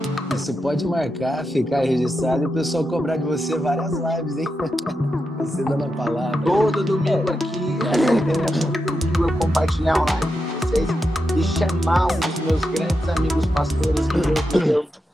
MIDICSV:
0, 0, Header, 1, 6, 480
1, 0, Start_track
1, 0, Tempo, 535714
1, 397, Time_signature, 4, 2, 24, 8
1, 13091, End_track
2, 0, Start_track
2, 0, Title_t, "Ambient pad"
2, 0, Program_c, 0, 92
2, 0, Note_on_c, 0, 54, 78
2, 0, Note_on_c, 0, 61, 89
2, 0, Note_on_c, 0, 66, 91
2, 0, Note_on_c, 0, 69, 93
2, 396, Note_off_c, 0, 54, 0
2, 397, Note_on_c, 0, 52, 77
2, 549, Note_on_c, 0, 59, 86
2, 815, Note_on_c, 0, 67, 72
2, 1768, Note_off_c, 0, 69, 0
2, 1933, Note_off_c, 0, 61, 0
2, 4237, Note_off_c, 0, 52, 0
2, 4237, Note_off_c, 0, 67, 0
2, 4237, Note_on_c, 0, 50, 80
2, 4327, Note_on_c, 0, 57, 77
2, 4639, Note_on_c, 0, 64, 88
2, 5451, Note_off_c, 0, 59, 0
2, 8076, Note_off_c, 0, 57, 0
2, 8077, Note_off_c, 0, 50, 0
2, 8077, Note_off_c, 0, 66, 0
2, 8077, Note_on_c, 0, 52, 83
2, 8201, Note_on_c, 0, 59, 86
2, 8278, Note_on_c, 0, 67, 82
2, 8466, Note_on_c, 0, 66, 82
2, 9613, Note_off_c, 0, 64, 0
2, 11917, Note_off_c, 0, 52, 0
2, 11917, Note_off_c, 0, 67, 0
2, 11917, Note_on_c, 0, 50, 83
2, 11981, Note_on_c, 0, 57, 85
2, 12248, Note_on_c, 0, 64, 76
2, 12805, Note_off_c, 0, 59, 0
2, 13091, Note_off_c, 0, 50, 0
2, 13091, Note_off_c, 0, 57, 0
2, 13091, Note_off_c, 0, 64, 0
2, 13091, Note_off_c, 0, 66, 0
2, 13091, End_track
3, 0, Start_track
3, 0, Title_t, "Synth arpeggio sound"
3, 0, Program_c, 1, 84
3, 37, Note_on_c, 1, 49, 80
3, 131, Note_off_c, 1, 49, 0
3, 277, Note_on_c, 1, 49, 81
3, 333, Note_off_c, 1, 49, 0
3, 4237, Note_on_c, 1, 64, 100
3, 4330, Note_off_c, 1, 64, 0
3, 4357, Note_on_c, 1, 54, 73
3, 4450, Note_off_c, 1, 54, 0
3, 4477, Note_on_c, 1, 50, 102
3, 4533, Note_off_c, 1, 50, 0
3, 4596, Note_on_c, 1, 50, 76
3, 4653, Note_off_c, 1, 50, 0
3, 4836, Note_on_c, 1, 64, 102
3, 4930, Note_off_c, 1, 64, 0
3, 4956, Note_on_c, 1, 54, 75
3, 5050, Note_off_c, 1, 54, 0
3, 5076, Note_on_c, 1, 50, 106
3, 5133, Note_off_c, 1, 50, 0
3, 5196, Note_on_c, 1, 50, 72
3, 5253, Note_off_c, 1, 50, 0
3, 5436, Note_on_c, 1, 64, 101
3, 5530, Note_off_c, 1, 64, 0
3, 5556, Note_on_c, 1, 54, 73
3, 5650, Note_off_c, 1, 54, 0
3, 5676, Note_on_c, 1, 50, 97
3, 5733, Note_off_c, 1, 50, 0
3, 5796, Note_on_c, 1, 50, 74
3, 5853, Note_off_c, 1, 50, 0
3, 6036, Note_on_c, 1, 64, 105
3, 6130, Note_off_c, 1, 64, 0
3, 6156, Note_on_c, 1, 54, 81
3, 6250, Note_off_c, 1, 54, 0
3, 6276, Note_on_c, 1, 50, 97
3, 6333, Note_off_c, 1, 50, 0
3, 6396, Note_on_c, 1, 50, 73
3, 6453, Note_off_c, 1, 50, 0
3, 6636, Note_on_c, 1, 64, 99
3, 6730, Note_off_c, 1, 64, 0
3, 6756, Note_on_c, 1, 54, 76
3, 6850, Note_off_c, 1, 54, 0
3, 6876, Note_on_c, 1, 50, 93
3, 6933, Note_off_c, 1, 50, 0
3, 6997, Note_on_c, 1, 50, 79
3, 7053, Note_off_c, 1, 50, 0
3, 7236, Note_on_c, 1, 64, 95
3, 7330, Note_off_c, 1, 64, 0
3, 7357, Note_on_c, 1, 50, 97
3, 7470, Note_off_c, 1, 50, 0
3, 7477, Note_on_c, 1, 54, 94
3, 7570, Note_off_c, 1, 54, 0
3, 7597, Note_on_c, 1, 64, 80
3, 7653, Note_off_c, 1, 64, 0
3, 7837, Note_on_c, 1, 64, 94
3, 7893, Note_off_c, 1, 64, 0
3, 7957, Note_on_c, 1, 62, 79
3, 8050, Note_off_c, 1, 62, 0
3, 8077, Note_on_c, 1, 52, 90
3, 8133, Note_off_c, 1, 52, 0
3, 8317, Note_on_c, 1, 66, 103
3, 8410, Note_off_c, 1, 66, 0
3, 8437, Note_on_c, 1, 55, 76
3, 8531, Note_off_c, 1, 55, 0
3, 8557, Note_on_c, 1, 52, 104
3, 8613, Note_off_c, 1, 52, 0
3, 8677, Note_on_c, 1, 52, 74
3, 8733, Note_off_c, 1, 52, 0
3, 8917, Note_on_c, 1, 66, 104
3, 9011, Note_off_c, 1, 66, 0
3, 9037, Note_on_c, 1, 55, 81
3, 9131, Note_off_c, 1, 55, 0
3, 9157, Note_on_c, 1, 52, 106
3, 9213, Note_off_c, 1, 52, 0
3, 9277, Note_on_c, 1, 52, 83
3, 9333, Note_off_c, 1, 52, 0
3, 9517, Note_on_c, 1, 66, 100
3, 9610, Note_off_c, 1, 66, 0
3, 9637, Note_on_c, 1, 55, 81
3, 9730, Note_off_c, 1, 55, 0
3, 9757, Note_on_c, 1, 52, 100
3, 9813, Note_off_c, 1, 52, 0
3, 9876, Note_on_c, 1, 52, 79
3, 9933, Note_off_c, 1, 52, 0
3, 10117, Note_on_c, 1, 66, 100
3, 10210, Note_off_c, 1, 66, 0
3, 10237, Note_on_c, 1, 55, 79
3, 10330, Note_off_c, 1, 55, 0
3, 10357, Note_on_c, 1, 52, 106
3, 10413, Note_off_c, 1, 52, 0
3, 10477, Note_on_c, 1, 52, 89
3, 10533, Note_off_c, 1, 52, 0
3, 10717, Note_on_c, 1, 66, 105
3, 10810, Note_off_c, 1, 66, 0
3, 10837, Note_on_c, 1, 55, 78
3, 10930, Note_off_c, 1, 55, 0
3, 10957, Note_on_c, 1, 52, 94
3, 11013, Note_off_c, 1, 52, 0
3, 11076, Note_on_c, 1, 52, 75
3, 11133, Note_off_c, 1, 52, 0
3, 11317, Note_on_c, 1, 66, 102
3, 11410, Note_off_c, 1, 66, 0
3, 11436, Note_on_c, 1, 55, 83
3, 11530, Note_off_c, 1, 55, 0
3, 11557, Note_on_c, 1, 52, 106
3, 11613, Note_off_c, 1, 52, 0
3, 11676, Note_on_c, 1, 52, 75
3, 11733, Note_off_c, 1, 52, 0
3, 11917, Note_on_c, 1, 64, 108
3, 12010, Note_off_c, 1, 64, 0
3, 12037, Note_on_c, 1, 54, 76
3, 12130, Note_off_c, 1, 54, 0
3, 12156, Note_on_c, 1, 50, 105
3, 12213, Note_off_c, 1, 50, 0
3, 12276, Note_on_c, 1, 50, 76
3, 12333, Note_off_c, 1, 50, 0
3, 12516, Note_on_c, 1, 64, 100
3, 12610, Note_off_c, 1, 64, 0
3, 12636, Note_on_c, 1, 54, 77
3, 12730, Note_off_c, 1, 54, 0
3, 12756, Note_on_c, 1, 50, 108
3, 12813, Note_off_c, 1, 50, 0
3, 12876, Note_on_c, 1, 50, 84
3, 12933, Note_off_c, 1, 50, 0
3, 13091, End_track
4, 0, Start_track
4, 0, Title_t, "Analog synth bass"
4, 0, Program_c, 2, 38
4, 8076, Note_on_c, 2, 40, 98
4, 8388, Note_off_c, 2, 40, 0
4, 8436, Note_on_c, 2, 40, 82
4, 8868, Note_off_c, 2, 40, 0
4, 8916, Note_on_c, 2, 38, 100
4, 9006, Note_off_c, 2, 38, 0
4, 9636, Note_on_c, 2, 28, 83
4, 9726, Note_off_c, 2, 28, 0
4, 9997, Note_on_c, 2, 40, 103
4, 10308, Note_off_c, 2, 40, 0
4, 10357, Note_on_c, 2, 40, 84
4, 10788, Note_off_c, 2, 40, 0
4, 10836, Note_on_c, 2, 38, 100
4, 10926, Note_off_c, 2, 38, 0
4, 11196, Note_on_c, 2, 40, 86
4, 11286, Note_off_c, 2, 40, 0
4, 11676, Note_on_c, 2, 40, 89
4, 11766, Note_off_c, 2, 40, 0
4, 11796, Note_on_c, 2, 35, 95
4, 11886, Note_off_c, 2, 35, 0
4, 11916, Note_on_c, 2, 38, 100
4, 12228, Note_off_c, 2, 38, 0
4, 12276, Note_on_c, 2, 38, 84
4, 12708, Note_off_c, 2, 38, 0
4, 12756, Note_on_c, 2, 33, 100
4, 12846, Note_off_c, 2, 33, 0
4, 13091, End_track
5, 0, Start_track
5, 0, Title_t, "Percussion blips"
5, 157, Note_on_c, 9, 76, 81
5, 247, Note_off_c, 9, 76, 0
5, 277, Note_on_c, 9, 76, 78
5, 367, Note_off_c, 9, 76, 0
5, 517, Note_on_c, 9, 76, 55
5, 607, Note_off_c, 9, 76, 0
5, 1237, Note_on_c, 9, 76, 49
5, 1326, Note_off_c, 9, 76, 0
5, 1597, Note_on_c, 9, 76, 47
5, 1687, Note_off_c, 9, 76, 0
5, 1837, Note_on_c, 9, 76, 55
5, 1926, Note_off_c, 9, 76, 0
5, 2197, Note_on_c, 9, 76, 72
5, 2287, Note_off_c, 9, 76, 0
5, 3157, Note_on_c, 9, 76, 48
5, 3246, Note_off_c, 9, 76, 0
5, 3396, Note_on_c, 9, 76, 56
5, 3486, Note_off_c, 9, 76, 0
5, 3996, Note_on_c, 9, 76, 74
5, 4086, Note_off_c, 9, 76, 0
5, 4117, Note_on_c, 9, 76, 72
5, 4206, Note_off_c, 9, 76, 0
5, 4357, Note_on_c, 9, 76, 54
5, 4446, Note_off_c, 9, 76, 0
5, 5077, Note_on_c, 9, 76, 47
5, 5166, Note_off_c, 9, 76, 0
5, 5437, Note_on_c, 9, 76, 46
5, 5526, Note_off_c, 9, 76, 0
5, 5677, Note_on_c, 9, 76, 56
5, 5766, Note_off_c, 9, 76, 0
5, 6037, Note_on_c, 9, 76, 67
5, 6126, Note_off_c, 9, 76, 0
5, 6997, Note_on_c, 9, 76, 44
5, 7086, Note_off_c, 9, 76, 0
5, 7237, Note_on_c, 9, 76, 54
5, 7326, Note_off_c, 9, 76, 0
5, 7836, Note_on_c, 9, 76, 72
5, 7926, Note_off_c, 9, 76, 0
5, 7956, Note_on_c, 9, 76, 68
5, 8046, Note_off_c, 9, 76, 0
5, 8196, Note_on_c, 9, 76, 52
5, 8286, Note_off_c, 9, 76, 0
5, 8677, Note_on_c, 9, 76, 84
5, 8766, Note_off_c, 9, 76, 0
5, 9157, Note_on_c, 9, 76, 51
5, 9247, Note_off_c, 9, 76, 0
5, 9517, Note_on_c, 9, 76, 56
5, 9607, Note_off_c, 9, 76, 0
5, 9998, Note_on_c, 9, 76, 81
5, 10087, Note_off_c, 9, 76, 0
5, 10477, Note_on_c, 9, 76, 55
5, 10567, Note_off_c, 9, 76, 0
5, 10837, Note_on_c, 9, 76, 50
5, 10927, Note_off_c, 9, 76, 0
5, 11317, Note_on_c, 9, 76, 79
5, 11407, Note_off_c, 9, 76, 0
5, 11797, Note_on_c, 9, 76, 49
5, 11886, Note_off_c, 9, 76, 0
5, 12157, Note_on_c, 9, 76, 52
5, 12246, Note_off_c, 9, 76, 0
5, 12637, Note_on_c, 9, 76, 79
5, 12726, Note_off_c, 9, 76, 0
5, 13091, End_track
6, 0, Start_track
6, 0, Title_t, "Drums"
6, 37, Note_on_c, 9, 42, 53
6, 127, Note_off_c, 9, 42, 0
6, 277, Note_on_c, 9, 42, 36
6, 277, Note_on_c, 9, 48, 92
6, 367, Note_off_c, 9, 42, 0
6, 367, Note_off_c, 9, 48, 0
6, 397, Note_on_c, 9, 42, 74
6, 487, Note_off_c, 9, 42, 0
6, 757, Note_on_c, 9, 42, 33
6, 757, Note_on_c, 9, 48, 78
6, 847, Note_off_c, 9, 42, 0
6, 847, Note_off_c, 9, 48, 0
6, 877, Note_on_c, 9, 42, 76
6, 966, Note_off_c, 9, 42, 0
6, 1237, Note_on_c, 9, 42, 34
6, 1326, Note_off_c, 9, 42, 0
6, 1357, Note_on_c, 9, 42, 76
6, 1446, Note_off_c, 9, 42, 0
6, 1477, Note_on_c, 9, 42, 50
6, 1566, Note_off_c, 9, 42, 0
6, 1837, Note_on_c, 9, 42, 72
6, 1926, Note_off_c, 9, 42, 0
6, 1957, Note_on_c, 9, 42, 51
6, 1957, Note_on_c, 9, 48, 89
6, 2046, Note_off_c, 9, 42, 0
6, 2046, Note_off_c, 9, 48, 0
6, 2077, Note_on_c, 9, 48, 73
6, 2167, Note_off_c, 9, 48, 0
6, 2317, Note_on_c, 9, 42, 80
6, 2406, Note_off_c, 9, 42, 0
6, 2437, Note_on_c, 9, 42, 47
6, 2526, Note_off_c, 9, 42, 0
6, 2677, Note_on_c, 9, 42, 33
6, 2677, Note_on_c, 9, 48, 74
6, 2766, Note_off_c, 9, 42, 0
6, 2766, Note_off_c, 9, 48, 0
6, 2797, Note_on_c, 9, 42, 84
6, 2887, Note_off_c, 9, 42, 0
6, 2917, Note_on_c, 9, 42, 52
6, 3007, Note_off_c, 9, 42, 0
6, 3157, Note_on_c, 9, 42, 34
6, 3246, Note_off_c, 9, 42, 0
6, 3276, Note_on_c, 9, 42, 77
6, 3366, Note_off_c, 9, 42, 0
6, 3396, Note_on_c, 9, 42, 52
6, 3486, Note_off_c, 9, 42, 0
6, 3516, Note_on_c, 9, 48, 78
6, 3606, Note_off_c, 9, 48, 0
6, 3636, Note_on_c, 9, 42, 36
6, 3726, Note_off_c, 9, 42, 0
6, 3756, Note_on_c, 9, 42, 73
6, 3846, Note_off_c, 9, 42, 0
6, 3876, Note_on_c, 9, 42, 51
6, 3966, Note_off_c, 9, 42, 0
6, 4117, Note_on_c, 9, 42, 34
6, 4117, Note_on_c, 9, 48, 83
6, 4206, Note_off_c, 9, 42, 0
6, 4206, Note_off_c, 9, 48, 0
6, 4236, Note_on_c, 9, 42, 77
6, 4326, Note_off_c, 9, 42, 0
6, 4357, Note_on_c, 9, 42, 47
6, 4446, Note_off_c, 9, 42, 0
6, 4597, Note_on_c, 9, 42, 33
6, 4597, Note_on_c, 9, 48, 77
6, 4686, Note_off_c, 9, 42, 0
6, 4686, Note_off_c, 9, 48, 0
6, 4716, Note_on_c, 9, 42, 74
6, 4806, Note_off_c, 9, 42, 0
6, 4836, Note_on_c, 9, 42, 21
6, 4877, Note_off_c, 9, 42, 0
6, 4877, Note_on_c, 9, 42, 32
6, 4917, Note_off_c, 9, 42, 0
6, 4917, Note_on_c, 9, 42, 40
6, 5006, Note_off_c, 9, 42, 0
6, 5077, Note_on_c, 9, 42, 35
6, 5166, Note_off_c, 9, 42, 0
6, 5197, Note_on_c, 9, 42, 78
6, 5286, Note_off_c, 9, 42, 0
6, 5317, Note_on_c, 9, 42, 48
6, 5406, Note_off_c, 9, 42, 0
6, 5677, Note_on_c, 9, 42, 72
6, 5766, Note_off_c, 9, 42, 0
6, 5797, Note_on_c, 9, 42, 51
6, 5797, Note_on_c, 9, 48, 77
6, 5857, Note_off_c, 9, 48, 0
6, 5857, Note_on_c, 9, 48, 62
6, 5886, Note_off_c, 9, 42, 0
6, 5917, Note_off_c, 9, 48, 0
6, 5917, Note_on_c, 9, 48, 73
6, 5977, Note_off_c, 9, 48, 0
6, 5977, Note_on_c, 9, 48, 42
6, 6037, Note_on_c, 9, 42, 35
6, 6066, Note_off_c, 9, 48, 0
6, 6126, Note_off_c, 9, 42, 0
6, 6156, Note_on_c, 9, 42, 75
6, 6246, Note_off_c, 9, 42, 0
6, 6337, Note_on_c, 9, 42, 48
6, 6426, Note_off_c, 9, 42, 0
6, 6516, Note_on_c, 9, 42, 33
6, 6516, Note_on_c, 9, 48, 78
6, 6606, Note_off_c, 9, 42, 0
6, 6606, Note_off_c, 9, 48, 0
6, 6636, Note_on_c, 9, 42, 77
6, 6726, Note_off_c, 9, 42, 0
6, 6756, Note_on_c, 9, 42, 51
6, 6846, Note_off_c, 9, 42, 0
6, 7116, Note_on_c, 9, 42, 70
6, 7206, Note_off_c, 9, 42, 0
6, 7237, Note_on_c, 9, 42, 46
6, 7326, Note_off_c, 9, 42, 0
6, 7357, Note_on_c, 9, 48, 36
6, 7397, Note_off_c, 9, 48, 0
6, 7397, Note_on_c, 9, 48, 41
6, 7437, Note_off_c, 9, 48, 0
6, 7437, Note_on_c, 9, 48, 49
6, 7477, Note_off_c, 9, 48, 0
6, 7477, Note_on_c, 9, 42, 33
6, 7477, Note_on_c, 9, 48, 59
6, 7517, Note_off_c, 9, 48, 0
6, 7517, Note_on_c, 9, 48, 65
6, 7557, Note_off_c, 9, 48, 0
6, 7557, Note_on_c, 9, 48, 72
6, 7566, Note_off_c, 9, 42, 0
6, 7597, Note_on_c, 9, 42, 72
6, 7646, Note_off_c, 9, 48, 0
6, 7686, Note_off_c, 9, 42, 0
6, 7716, Note_on_c, 9, 42, 50
6, 7806, Note_off_c, 9, 42, 0
6, 7956, Note_on_c, 9, 42, 34
6, 7956, Note_on_c, 9, 48, 82
6, 8046, Note_off_c, 9, 42, 0
6, 8046, Note_off_c, 9, 48, 0
6, 8076, Note_on_c, 9, 42, 87
6, 8166, Note_off_c, 9, 42, 0
6, 8196, Note_on_c, 9, 42, 52
6, 8197, Note_on_c, 9, 36, 107
6, 8286, Note_off_c, 9, 36, 0
6, 8286, Note_off_c, 9, 42, 0
6, 8436, Note_on_c, 9, 42, 38
6, 8526, Note_off_c, 9, 42, 0
6, 8556, Note_on_c, 9, 42, 88
6, 8646, Note_off_c, 9, 42, 0
6, 8677, Note_on_c, 9, 36, 117
6, 8677, Note_on_c, 9, 42, 57
6, 8766, Note_off_c, 9, 36, 0
6, 8766, Note_off_c, 9, 42, 0
6, 8917, Note_on_c, 9, 42, 38
6, 8917, Note_on_c, 9, 48, 91
6, 9007, Note_off_c, 9, 42, 0
6, 9007, Note_off_c, 9, 48, 0
6, 9037, Note_on_c, 9, 36, 98
6, 9037, Note_on_c, 9, 39, 125
6, 9037, Note_on_c, 9, 42, 86
6, 9126, Note_off_c, 9, 36, 0
6, 9127, Note_off_c, 9, 39, 0
6, 9127, Note_off_c, 9, 42, 0
6, 9157, Note_on_c, 9, 42, 51
6, 9247, Note_off_c, 9, 42, 0
6, 9516, Note_on_c, 9, 36, 114
6, 9517, Note_on_c, 9, 42, 77
6, 9606, Note_off_c, 9, 36, 0
6, 9607, Note_off_c, 9, 42, 0
6, 9637, Note_on_c, 9, 42, 56
6, 9727, Note_off_c, 9, 42, 0
6, 9758, Note_on_c, 9, 48, 92
6, 9847, Note_off_c, 9, 48, 0
6, 9876, Note_on_c, 9, 36, 101
6, 9878, Note_on_c, 9, 42, 37
6, 9966, Note_off_c, 9, 36, 0
6, 9967, Note_off_c, 9, 42, 0
6, 9998, Note_on_c, 9, 42, 82
6, 10087, Note_off_c, 9, 42, 0
6, 10118, Note_on_c, 9, 42, 53
6, 10207, Note_off_c, 9, 42, 0
6, 10357, Note_on_c, 9, 42, 36
6, 10447, Note_off_c, 9, 42, 0
6, 10477, Note_on_c, 9, 42, 85
6, 10567, Note_off_c, 9, 42, 0
6, 10597, Note_on_c, 9, 42, 57
6, 10687, Note_off_c, 9, 42, 0
6, 10716, Note_on_c, 9, 36, 110
6, 10806, Note_off_c, 9, 36, 0
6, 10837, Note_on_c, 9, 46, 77
6, 10837, Note_on_c, 9, 48, 84
6, 10927, Note_off_c, 9, 46, 0
6, 10927, Note_off_c, 9, 48, 0
6, 10957, Note_on_c, 9, 39, 124
6, 10957, Note_on_c, 9, 42, 83
6, 11046, Note_off_c, 9, 39, 0
6, 11046, Note_off_c, 9, 42, 0
6, 11076, Note_on_c, 9, 42, 53
6, 11166, Note_off_c, 9, 42, 0
6, 11197, Note_on_c, 9, 36, 121
6, 11286, Note_off_c, 9, 36, 0
6, 11437, Note_on_c, 9, 42, 84
6, 11526, Note_off_c, 9, 42, 0
6, 11557, Note_on_c, 9, 36, 112
6, 11557, Note_on_c, 9, 42, 53
6, 11646, Note_off_c, 9, 36, 0
6, 11646, Note_off_c, 9, 42, 0
6, 11797, Note_on_c, 9, 42, 37
6, 11886, Note_off_c, 9, 42, 0
6, 11917, Note_on_c, 9, 42, 80
6, 12007, Note_off_c, 9, 42, 0
6, 12036, Note_on_c, 9, 36, 127
6, 12126, Note_off_c, 9, 36, 0
6, 12277, Note_on_c, 9, 42, 36
6, 12366, Note_off_c, 9, 42, 0
6, 12396, Note_on_c, 9, 36, 105
6, 12396, Note_on_c, 9, 42, 86
6, 12486, Note_off_c, 9, 36, 0
6, 12486, Note_off_c, 9, 42, 0
6, 12517, Note_on_c, 9, 42, 55
6, 12606, Note_off_c, 9, 42, 0
6, 12757, Note_on_c, 9, 42, 37
6, 12757, Note_on_c, 9, 48, 86
6, 12846, Note_off_c, 9, 42, 0
6, 12846, Note_off_c, 9, 48, 0
6, 12876, Note_on_c, 9, 36, 117
6, 12877, Note_on_c, 9, 39, 127
6, 12877, Note_on_c, 9, 42, 86
6, 12966, Note_off_c, 9, 36, 0
6, 12966, Note_off_c, 9, 39, 0
6, 12966, Note_off_c, 9, 42, 0
6, 12996, Note_on_c, 9, 42, 51
6, 13086, Note_off_c, 9, 42, 0
6, 13091, End_track
0, 0, End_of_file